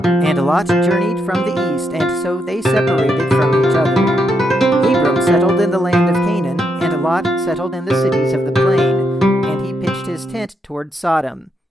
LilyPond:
<<
  \new Staff \with { instrumentName = "Kora" } { \time 12/8 \key f \lydian \tempo 4. = 92 a'8 d''4 c''8 b'4. f'4. r4 | a''16 g''16 f''16 e''16 d''16 c''16 b'16 a'16 g'16 f'16 g'16 f'16 e'16 f'16 g'16 a'16 b'16 c''16 c'16 d'16 e'16 f'16 g'16 f'16~ | f'16 r16 d''4 c''8 b'4. f'4. r4 | r8 a'4 g'8 f'4. c'4. r4 | }
  \new Staff \with { instrumentName = "Kora" } { \clef bass \time 12/8 \key f \lydian f4 r8 f4 r8 c'4 r8 f'4 r8 | c4 r8 c4 r8 g4 r8 c'4 r8 | f4 r8 f4 r8 c'4 r8 f'4 r8 | c4 r8 c4 r8 g4 r8 c'4 r8 | }
>>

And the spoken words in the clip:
And Lot journeyed from the east, and so they separated from each other. Abram settled in the land of Canaan, and Lot settled in the cities of the plain, and he pitched his tent toward Sodom.